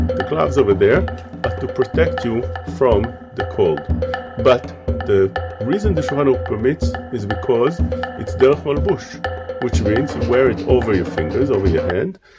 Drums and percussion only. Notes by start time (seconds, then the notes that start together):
0.09 bombo rim, cowbell, high conga
0.20 bombo rim
0.35 djembe tone
0.46 cowbell, high conga, djembe bass
0.59 bombo rim, djembe slap
0.71 djembe slap, high conga, djembe tone, low conga
0.95 bombo low, cowbell, djembe slap, high conga, djembe bass
1.08 bombo rim, djembe slap, djembe tone
1.33 djembe slap, high conga, low conga
1.44 bombo rim, cowbell, djembe slap, djembe bass
1.58 djembe slap, djembe tone
1.69 bombo rim, cowbell, djembe slap, high conga
1.82 bombo rim
1.94 bombo low, high conga, djembe tone, low conga, djembe bass
2.07 cowbell, high conga
2.18 bombo rim, djembe slap
2.31 djembe tone
2.43 cowbell, high conga, djembe bass
2.56 bombo rim, djembe slap
2.67 djembe tone, low conga
2.91 bombo low, cowbell, high conga, djembe bass
3.04 bombo rim, djembe tone, high conga
3.40 bombo rim, cowbell, djembe bass
3.54 djembe slap, djembe tone
3.65 cowbell
3.77 bombo rim
3.89 bombo low, djembe tone, high conga, djembe bass, low conga
4.02 cowbell, high conga
4.14 bombo rim, djembe slap
4.27 bombo rim, djembe tone
4.39 cowbell, high conga, djembe bass
4.51 bombo rim, djembe slap
4.64 djembe tone, low conga
4.87 bombo low, cowbell, high conga, djembe bass
5.00 bombo rim, high conga, djembe tone
5.24 low conga
5.36 bombo rim, cowbell, djembe bass
5.50 djembe slap
5.61 cowbell
5.73 bombo rim
5.84 bombo low, high conga, djembe tone, low conga, djembe bass
5.97 cowbell, high conga
6.09 bombo rim, djembe slap
6.22 bombo rim, djembe tone
6.34 cowbell, high conga, djembe bass
6.46 bombo rim, djembe slap
6.59 djembe tone
6.82 bombo low, cowbell, high conga, djembe bass
6.94 bombo rim, high conga, djembe tone
7.19 low conga
7.30 bombo rim, cowbell, djembe bass
7.44 djembe slap, djembe tone
7.55 cowbell
7.67 bombo rim
7.79 bombo low, high conga, djembe tone, low conga, djembe bass
7.92 bombo rim, cowbell
8.03 bombo rim
8.16 bombo rim, djembe slap, djembe tone
8.27 bombo rim, cowbell, high conga, djembe bass
8.40 bombo rim, djembe slap, high conga
8.52 bombo rim, djembe tone, low conga
8.76 bombo low, cowbell, djembe slap, high conga, djembe bass
8.89 bombo rim, djembe slap, djembe tone
9.01 djembe slap, high conga
9.13 djembe slap, high conga, low conga
9.24 bombo rim, cowbell, djembe bass
9.37 djembe slap, djembe tone, high conga
9.49 cowbell, high conga
9.62 bombo rim
9.73 bombo low, djembe tone, high conga, djembe bass, low conga, shekere
9.85 cowbell, djembe tone, high conga, shekere
9.96 bombo rim, djembe slap, djembe bass
10.09 bombo rim, djembe slap, djembe tone
10.20 cowbell, djembe tone, high conga, djembe bass, shekere
10.33 bombo rim, djembe slap
10.45 djembe tone, low conga
10.57 djembe tone, shekere
10.69 bombo low, cowbell, high conga, djembe bass
10.81 bombo rim, djembe slap, djembe tone, high conga
10.93 djembe tone, shekere
11.05 djembe slap, low conga
11.17 bombo rim, cowbell, djembe bass
11.29 djembe slap, djembe tone, shekere
11.41 cowbell, djembe bass
11.54 djembe slap
11.65 bombo low, djembe tone, high conga, djembe bass, low conga, shekere
11.78 cowbell, djembe slap, high conga, shekere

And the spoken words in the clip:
The gloves over there are to protect you from the cold. But the reason the Shulchan Aruch permits is because it's derech malbush, which means you wear it over your fingers, over your hand,